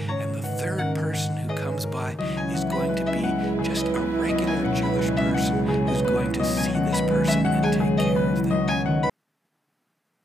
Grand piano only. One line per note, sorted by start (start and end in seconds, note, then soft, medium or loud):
0.09 0.31 C#5 medium
0.44 0.66 F#5 medium
0.78 1.01 A#4 soft
1.14 1.36 F#5 medium
1.49 1.72 G#4 medium
1.84 2.07 A#4 soft
2.19 2.42 D#5 medium
2.54 2.77 F#5 medium
2.89 3.12 B4 medium
3.24 3.47 F#5 medium
3.59 3.82 G#4 medium
3.94 4.17 B4 medium
4.29 4.52 D#5 medium
4.65 4.87 F#5 medium
4.99 5.22 B4 medium
5.34 5.57 F#5 medium
5.68 5.92 G#4 medium
6.05 6.28 B4 medium
6.40 6.63 D#5 medium
6.75 6.98 F#5 medium
7.10 7.33 B4 medium
7.45 7.68 F#5 loud
7.80 8.03 G#4 medium
8.16 8.38 B4 medium
8.51 8.73 D#5 loud
8.86 9.08 F#5 medium